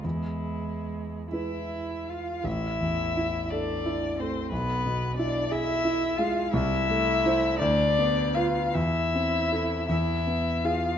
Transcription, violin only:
\new Staff \with { instrumentName = "Violin" } { \time 6/8 \key a \minor \tempo 4. = 55 e'4. e''4 f''8 | e''4. d''4 c''8 | b'4 d''8 e''4 f''8 | e''4. d''4 f''8 |
e''4. e''4 f''8 | }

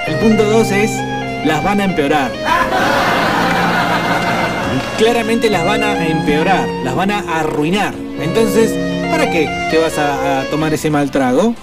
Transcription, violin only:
\new Staff \with { instrumentName = "Violin" } { \time 3/4 \key bes \dorian \tempo 4 = 67 ees''16 f''16 g''8 aes''16 f''16 g''8 f''16 des''16 ees''16 c''16 | des''16 f''16 ees''16 g''16 f''4 des''4 | f''8 aes''8 bes''8 r4. | des''8 ees''8 f''16 g''16 f''16 ees''16 des''16 c''16 des''16 ees''16 | }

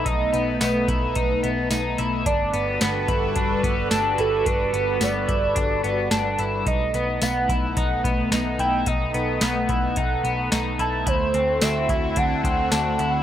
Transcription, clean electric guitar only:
\new Staff \with { instrumentName = "Clean electric guitar" } { \time 4/4 \key g \major \tempo 4 = 109 dis'8 b8 b8 e'8 dis'8 b8 dis'8 e'8 | d'8 b8 b8 e'8 d'8 b8 d'8 e'8 | d'8 b8 b8 e'8 d'8 b8 d'8 e'8 | dis'8 b8 b8 e'8 dis'8 b8 dis'8 e'8 |
dis'8 b8 b8 e'8 dis'8 b8 dis'8 e'8 | e'8 c'8 c'8 e'8 d'8 c'8 d'8 e'8 | }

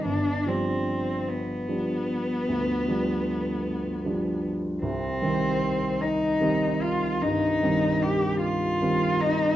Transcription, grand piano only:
\new Staff \with { instrumentName = "Grand piano" } { \clef bass \time 12/8 \key c \minor \tempo 4. = 50 g,,8 <f g d'>4. <f g d'>4 d,8 <f g d'>4. <f g d'>4 | c,8 <ees g c'>4. <ees g c'>4 g,8 <ees g c'>4. <ees g c'>4 | }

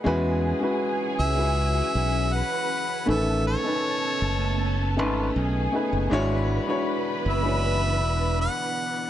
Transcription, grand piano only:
\new Staff \with { instrumentName = "Grand piano" } { \time 4/4 \key e \major \tempo 4 = 79 <gis cis' e' fis' b'>8 r16 <gis cis' e' fis' b'>8. r16 <gis cis' e' fis' b'>4. r8. | <dis a cis' a' b'>8 r16 <a cis' dis' a' b'>4~ <a cis' dis' a' b'>16 r8 <a cis' dis' a' b'>8. r16 <a cis' dis' gis' b'>8 | <gis d' e' fis' cis''>8 r16 <gis d' e' fis' cis''>8. r16 <gis d' e' fis' cis''>4. r8. | }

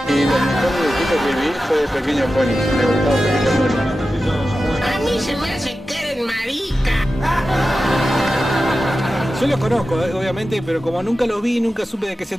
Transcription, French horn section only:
\new Staff \with { instrumentName = "French horn section" } { \time 3/4 \key c \major \tempo 4 = 74 c'4 g4. r8 | c'4. aes8 \tuplet 3/2 { c'8 g8 aes8 } | b2 r4 | c'2.~ |
c'2. | }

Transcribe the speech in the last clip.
Y lo mejor dibujito que vi fue de Pequeño Pony, me gustaba Pequeño Pony. A mí se me hace que eres marica. Yo los conozco, eh, obviamente, pero como nunca los vi, nunca supe de qué se